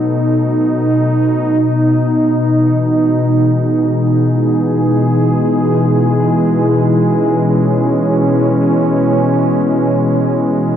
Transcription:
0, 0, Header, 1, 2, 480
1, 0, Start_track
1, 0, Key_signature, 4, "major"
1, 0, Tempo, 500000
1, 10334, End_track
2, 0, Start_track
2, 0, Title_t, "Analog synth pad"
2, 0, Program_c, 0, 89
2, 0, Note_on_c, 0, 47, 85
2, 0, Note_on_c, 0, 54, 78
2, 0, Note_on_c, 0, 57, 82
2, 0, Note_on_c, 0, 63, 75
2, 0, Note_on_c, 0, 69, 86
2, 1563, Note_off_c, 0, 54, 0
2, 1565, Note_off_c, 0, 69, 0
2, 1569, Note_off_c, 0, 57, 0
2, 2348, Note_on_c, 0, 52, 77
2, 2736, Note_on_c, 0, 56, 58
2, 3104, Note_on_c, 0, 68, 73
2, 6745, Note_on_c, 0, 61, 67
2, 7769, Note_off_c, 0, 63, 0
2, 10334, Note_off_c, 0, 47, 0
2, 10334, Note_off_c, 0, 52, 0
2, 10334, Note_off_c, 0, 56, 0
2, 10334, Note_off_c, 0, 61, 0
2, 10334, Note_off_c, 0, 68, 0
2, 10334, End_track
0, 0, End_of_file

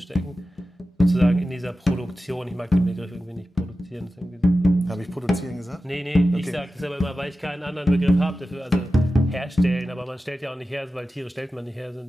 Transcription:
0, 0, Header, 1, 2, 480
1, 0, Start_track
1, 0, Tempo, 429492
1, 1597, Time_signature, 4, 2, 24, 8
1, 11203, End_track
2, 0, Start_track
2, 0, Title_t, "Drums"
2, 173, Note_on_c, 9, 63, 57
2, 284, Note_off_c, 9, 63, 0
2, 418, Note_on_c, 9, 63, 31
2, 530, Note_off_c, 9, 63, 0
2, 650, Note_on_c, 9, 63, 31
2, 761, Note_off_c, 9, 63, 0
2, 890, Note_on_c, 9, 63, 33
2, 1002, Note_off_c, 9, 63, 0
2, 1119, Note_on_c, 9, 63, 80
2, 1231, Note_off_c, 9, 63, 0
2, 1356, Note_on_c, 9, 63, 73
2, 1468, Note_off_c, 9, 63, 0
2, 1598, Note_on_c, 9, 63, 29
2, 1710, Note_off_c, 9, 63, 0
2, 1845, Note_on_c, 9, 63, 30
2, 1957, Note_off_c, 9, 63, 0
2, 2085, Note_on_c, 9, 63, 80
2, 2197, Note_off_c, 9, 63, 0
2, 2326, Note_on_c, 9, 63, 33
2, 2437, Note_off_c, 9, 63, 0
2, 2566, Note_on_c, 9, 63, 32
2, 2678, Note_off_c, 9, 63, 0
2, 2800, Note_on_c, 9, 63, 34
2, 2912, Note_off_c, 9, 63, 0
2, 3037, Note_on_c, 9, 63, 79
2, 3149, Note_off_c, 9, 63, 0
2, 3519, Note_on_c, 9, 63, 30
2, 3631, Note_off_c, 9, 63, 0
2, 3759, Note_on_c, 9, 63, 31
2, 3870, Note_off_c, 9, 63, 0
2, 3995, Note_on_c, 9, 63, 52
2, 4107, Note_off_c, 9, 63, 0
2, 4241, Note_on_c, 9, 63, 32
2, 4353, Note_off_c, 9, 63, 0
2, 4476, Note_on_c, 9, 63, 30
2, 4588, Note_off_c, 9, 63, 0
2, 4709, Note_on_c, 9, 63, 34
2, 4821, Note_off_c, 9, 63, 0
2, 4957, Note_on_c, 9, 63, 78
2, 5069, Note_off_c, 9, 63, 0
2, 5194, Note_on_c, 9, 63, 70
2, 5305, Note_off_c, 9, 63, 0
2, 5443, Note_on_c, 9, 63, 31
2, 5555, Note_off_c, 9, 63, 0
2, 5682, Note_on_c, 9, 63, 31
2, 5794, Note_off_c, 9, 63, 0
2, 5912, Note_on_c, 9, 63, 85
2, 6024, Note_off_c, 9, 63, 0
2, 6152, Note_on_c, 9, 63, 32
2, 6264, Note_off_c, 9, 63, 0
2, 6398, Note_on_c, 9, 63, 30
2, 6510, Note_off_c, 9, 63, 0
2, 6634, Note_on_c, 9, 63, 32
2, 6746, Note_off_c, 9, 63, 0
2, 6875, Note_on_c, 9, 63, 78
2, 6987, Note_off_c, 9, 63, 0
2, 7349, Note_on_c, 9, 63, 33
2, 7461, Note_off_c, 9, 63, 0
2, 7596, Note_on_c, 9, 63, 29
2, 7708, Note_off_c, 9, 63, 0
2, 7827, Note_on_c, 9, 63, 57
2, 7938, Note_off_c, 9, 63, 0
2, 8074, Note_on_c, 9, 63, 34
2, 8185, Note_off_c, 9, 63, 0
2, 8318, Note_on_c, 9, 63, 33
2, 8430, Note_off_c, 9, 63, 0
2, 8565, Note_on_c, 9, 63, 32
2, 8676, Note_off_c, 9, 63, 0
2, 8795, Note_on_c, 9, 63, 76
2, 8907, Note_off_c, 9, 63, 0
2, 9032, Note_on_c, 9, 63, 77
2, 9144, Note_off_c, 9, 63, 0
2, 9274, Note_on_c, 9, 63, 31
2, 9385, Note_off_c, 9, 63, 0
2, 9511, Note_on_c, 9, 63, 29
2, 9622, Note_off_c, 9, 63, 0
2, 9748, Note_on_c, 9, 63, 89
2, 9860, Note_off_c, 9, 63, 0
2, 9994, Note_on_c, 9, 63, 34
2, 9994, Note_on_c, 9, 64, 74
2, 10106, Note_off_c, 9, 63, 0
2, 10106, Note_off_c, 9, 64, 0
2, 10232, Note_on_c, 9, 63, 32
2, 10232, Note_on_c, 9, 64, 63
2, 10343, Note_off_c, 9, 63, 0
2, 10343, Note_off_c, 9, 64, 0
2, 10463, Note_on_c, 9, 63, 32
2, 10575, Note_off_c, 9, 63, 0
2, 10704, Note_on_c, 9, 63, 75
2, 10815, Note_off_c, 9, 63, 0
2, 11203, End_track
0, 0, End_of_file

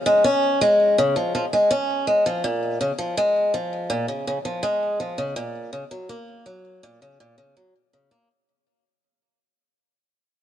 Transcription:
0, 0, Header, 1, 2, 480
1, 0, Start_track
1, 0, Tempo, 731707
1, 1599, Time_signature, 4, 2, 24, 8
1, 6841, End_track
2, 0, Start_track
2, 0, Title_t, "Steel-string acoustic guitar"
2, 0, Program_c, 0, 25
2, 39, Note_on_c, 0, 56, 80
2, 147, Note_off_c, 0, 56, 0
2, 160, Note_on_c, 0, 61, 98
2, 387, Note_off_c, 0, 61, 0
2, 402, Note_on_c, 0, 56, 77
2, 629, Note_off_c, 0, 56, 0
2, 645, Note_on_c, 0, 49, 101
2, 750, Note_off_c, 0, 49, 0
2, 761, Note_on_c, 0, 53, 73
2, 868, Note_off_c, 0, 53, 0
2, 883, Note_on_c, 0, 53, 80
2, 950, Note_off_c, 0, 53, 0
2, 1004, Note_on_c, 0, 56, 78
2, 1110, Note_off_c, 0, 56, 0
2, 1119, Note_on_c, 0, 61, 101
2, 1347, Note_off_c, 0, 61, 0
2, 1359, Note_on_c, 0, 56, 74
2, 1467, Note_off_c, 0, 56, 0
2, 1482, Note_on_c, 0, 53, 83
2, 1589, Note_off_c, 0, 53, 0
2, 1601, Note_on_c, 0, 46, 98
2, 1828, Note_off_c, 0, 46, 0
2, 1841, Note_on_c, 0, 49, 81
2, 1909, Note_off_c, 0, 49, 0
2, 1958, Note_on_c, 0, 53, 76
2, 2067, Note_off_c, 0, 53, 0
2, 2082, Note_on_c, 0, 56, 101
2, 2309, Note_off_c, 0, 56, 0
2, 2321, Note_on_c, 0, 53, 83
2, 2548, Note_off_c, 0, 53, 0
2, 2556, Note_on_c, 0, 46, 110
2, 2666, Note_off_c, 0, 46, 0
2, 2678, Note_on_c, 0, 49, 78
2, 2787, Note_off_c, 0, 49, 0
2, 2803, Note_on_c, 0, 49, 85
2, 2870, Note_off_c, 0, 49, 0
2, 2919, Note_on_c, 0, 53, 79
2, 3027, Note_off_c, 0, 53, 0
2, 3036, Note_on_c, 0, 56, 100
2, 3266, Note_off_c, 0, 56, 0
2, 3279, Note_on_c, 0, 53, 75
2, 3387, Note_off_c, 0, 53, 0
2, 3398, Note_on_c, 0, 49, 78
2, 3507, Note_off_c, 0, 49, 0
2, 3517, Note_on_c, 0, 46, 105
2, 3746, Note_off_c, 0, 46, 0
2, 3757, Note_on_c, 0, 49, 82
2, 3827, Note_off_c, 0, 49, 0
2, 3877, Note_on_c, 0, 54, 83
2, 3986, Note_off_c, 0, 54, 0
2, 3997, Note_on_c, 0, 58, 108
2, 4226, Note_off_c, 0, 58, 0
2, 4237, Note_on_c, 0, 54, 82
2, 4466, Note_off_c, 0, 54, 0
2, 4482, Note_on_c, 0, 46, 102
2, 4589, Note_off_c, 0, 46, 0
2, 4605, Note_on_c, 0, 49, 76
2, 4710, Note_off_c, 0, 49, 0
2, 4725, Note_on_c, 0, 46, 107
2, 4830, Note_off_c, 0, 46, 0
2, 4840, Note_on_c, 0, 49, 82
2, 4948, Note_off_c, 0, 49, 0
2, 4964, Note_on_c, 0, 54, 79
2, 5070, Note_off_c, 0, 54, 0
2, 5204, Note_on_c, 0, 49, 73
2, 5310, Note_off_c, 0, 49, 0
2, 5322, Note_on_c, 0, 58, 84
2, 5428, Note_off_c, 0, 58, 0
2, 6841, End_track
0, 0, End_of_file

